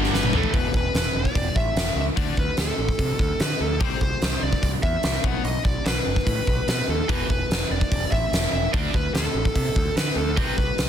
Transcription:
Already playing: picked electric bass G1, overdriven electric guitar G2 D3 G3
0.04 snare
0.14 lead electric guitar B4, snare
0.23 high tom
0.33 picked electric bass A1, overdriven electric guitar A2 E3 A3, lead electric guitar A4, mid tom
0.43 floor tom
0.53 picked electric bass E1, overdriven electric guitar E2 B2 E3, lead electric guitar B4, kick, open hi-hat
0.74 picked electric bass E1, lead electric guitar B4, kick
0.94 picked electric bass E1, lead electric guitar B4, snare, open hi-hat
1.14 picked electric bass E1, lead electric guitar D5
1.25 kick
1.35 picked electric bass E1, kick, open hi-hat
1.56 picked electric bass A1, lead electric guitar E5, kick
1.76 picked electric bass E1, snare, open hi-hat
1.95 picked electric bass C#2, lead electric guitar E5
2.16 picked electric bass D2, overdriven electric guitar D3 A3 D4, lead electric guitar D5, kick, open hi-hat
2.37 picked electric bass D2, lead electric guitar B4, kick
2.57 picked electric bass D2, lead electric guitar A4, snare, open hi-hat
2.78 picked electric bass A1
2.89 kick
2.99 picked electric bass C3, kick, open hi-hat
3.19 picked electric bass D2, kick
3.40 picked electric bass D3, lead electric guitar B4, snare, open hi-hat
3.60 picked electric bass D2, lead electric guitar A4
3.80 picked electric bass C2, overdriven electric guitar C3 G3 C4, lead electric guitar C5, kick, open hi-hat
4.01 picked electric bass C2, lead electric guitar C5, kick
4.22 picked electric bass C2, snare, open hi-hat
4.42 picked electric bass C2, lead electric guitar D5
4.53 kick
4.63 picked electric bass C2, lead electric guitar D5, kick, open hi-hat
4.82 picked electric bass E2, lead electric guitar E5, kick
5.03 picked electric bass C2, snare, open hi-hat
5.24 picked electric bass B1, overdriven electric guitar B2 F#3 B3, lead electric guitar F#5, kick
5.44 picked electric bass B1, lead electric guitar D#5, open hi-hat
5.65 picked electric bass B1, lead electric guitar D5, kick
5.86 picked electric bass B1, lead electric guitar B4, snare, open hi-hat
6.06 picked electric bass F#1
6.16 kick
6.27 picked electric bass A2, kick, open hi-hat
6.47 picked electric bass B1, kick
6.68 picked electric bass B2, lead electric guitar B4, snare, open hi-hat
6.88 picked electric bass D#2, lead electric guitar A4
7.09 picked electric bass E1, overdriven electric guitar E2 B2 E3, lead electric guitar B4, kick, open hi-hat
7.30 picked electric bass E1, lead electric guitar B4, kick
7.50 picked electric bass E1, snare, open hi-hat
7.70 picked electric bass E1, lead electric guitar D5
7.81 kick
7.92 picked electric bass E1, kick, open hi-hat
8.12 picked electric bass A1, lead electric guitar E5, kick
8.32 picked electric bass E1, snare, open hi-hat
8.52 picked electric bass E1, lead electric guitar E5
8.73 picked electric bass D2, overdriven electric guitar D3 A3 D4, lead electric guitar D5, kick, open hi-hat
8.94 picked electric bass D2, lead electric guitar B4, kick
9.14 picked electric bass D2, lead electric guitar A4, snare, open hi-hat
9.34 picked electric bass A1
9.45 kick
9.56 picked electric bass C3, kick, open hi-hat
9.76 picked electric bass D2, kick
9.96 picked electric bass D3, lead electric guitar B4, snare, open hi-hat
10.16 picked electric bass D2, lead electric guitar A4
10.37 picked electric bass C2, overdriven electric guitar C3 G3 C4, lead electric guitar B4, kick, open hi-hat
10.57 picked electric bass C2, lead electric guitar B4, kick
10.78 picked electric bass C2, snare, open hi-hat

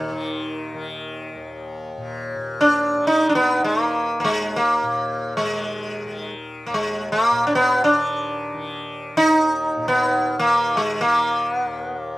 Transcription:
Already playing: tanpura D#2 A#2 D#3, sitar D#3
0.11 tanpura D#3
0.74 tanpura D#3
1.36 tanpura D#2
1.97 tanpura A#2
2.35 tanpura A#2
2.61 sitar D4
2.97 tanpura D#3
3.07 sitar D#4
3.29 sitar D4
3.35 sitar B3
3.59 tanpura D#3
3.64 sitar G#3
3.81 sitar A#3
4.20 tanpura D#2, sitar A#3
4.24 sitar G#3
4.56 sitar A#3
4.83 tanpura A#2
5.37 sitar G#3
5.45 tanpura D#3
6.05 tanpura D#3
6.67 tanpura D#2, sitar A#3
6.74 sitar G#3
7.12 sitar A#3
7.31 tanpura A#2
7.47 sitar D4
7.55 sitar B3
7.84 sitar D4
7.92 tanpura D#3
8.54 tanpura D#3
9.15 tanpura D#2, sitar D#4
9.77 tanpura A#2
9.88 sitar B3
10.39 tanpura D#3, sitar A#3
10.77 sitar G#3
11.01 tanpura D#3, sitar A#3
11.54 sitar B3
11.65 tanpura D#2, sitar A#3
11.84 sitar B3
11.97 sitar A#3

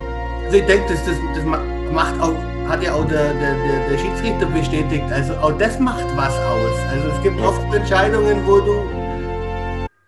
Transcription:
Already playing: violin section F5, ambient pad F5
0.02 double bass section A#1, sub bass A#1, viola section C#4 F4, french horn section C#4 F4, ambient pad F4 C#5, cello section A#4, violin section A#5 F6 B6
0.40 celesta A#4
1.50 cello section F4, violin section F5
2.97 sub bass F1, double bass section F1, timpani F2, french horn section C4, viola section C4, cello section A4, ambient pad C5 F5, violin section F5 A5
3.73 celesta C5
4.46 cello section F4, violin section F5
5.20 cello section C4, violin section C5
5.94 double bass section A#1, sub bass A#1, viola section C#4 F4, french horn section C#4 F4, ambient pad C#4 F4, cello section C5, violin section C6
7.42 french horn section C#4 F4, cello section A#4, violin section A#5
8.90 double bass section F1, sub bass F1, french horn section C4 F4, viola section C4, cello section A4, ambient pad C5 F5, violin section F5 A5

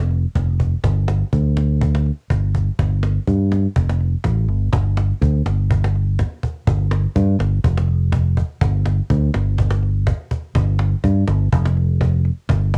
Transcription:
Already playing: fingered electric bass F1
0.11 cajon slap
0.35 fingered electric bass F1, cajon bass, cajon slap
0.60 cajon bass
0.83 fingered electric bass G1, cajon bass, cajon slap
1.08 cajon slap
1.33 fingered electric bass D2, cajon bass
1.57 cajon slap
1.81 cajon bass
1.95 cajon slap
2.06 cajon slap
2.30 fingered electric bass G1, cajon bass, cajon slap
2.55 cajon bass
2.79 fingered electric bass G1, cajon bass, cajon slap
3.03 cajon slap
3.27 fingered electric bass G2, cajon bass
3.52 cajon slap
3.76 fingered electric bass F1, cajon bass
3.90 cajon slap
4.01 cajon slap
4.24 fingered electric bass A1, cajon bass, cajon slap
4.48 fingered electric bass G1, cajon slap
4.73 fingered electric bass G1, cajon bass, cajon slap
4.97 cajon slap
5.21 fingered electric bass D2, cajon bass
5.46 fingered electric bass G1, cajon slap
5.71 cajon bass
5.84 cajon slap
5.95 cajon slap
6.19 cajon bass, cajon slap
6.43 cajon bass
6.67 fingered electric bass G1, cajon bass, cajon slap
6.91 cajon slap
7.16 fingered electric bass G2, cajon bass
7.39 fingered electric bass G1, cajon slap
7.64 fingered electric bass F1, cajon bass
7.78 cajon slap
7.88 cajon slap
8.12 cajon bass, cajon slap
8.37 cajon bass
8.61 fingered electric bass G1, cajon bass, cajon slap
8.85 cajon slap
9.10 fingered electric bass D2, cajon bass
9.34 fingered electric bass G1, cajon slap
9.58 cajon bass
9.70 cajon slap
9.83 cajon slap
10.07 cajon bass, cajon slap
10.31 cajon bass
10.55 fingered electric bass G1, cajon bass, cajon slap
10.79 cajon slap
11.04 fingered electric bass G2, cajon bass
11.27 fingered electric bass G1, cajon slap
11.52 fingered electric bass F1, cajon bass
11.65 cajon slap
11.77 cajon slap
12.01 cajon bass, cajon slap
12.25 cajon slap
12.49 fingered electric bass G1, cajon bass, cajon slap
12.74 cajon slap

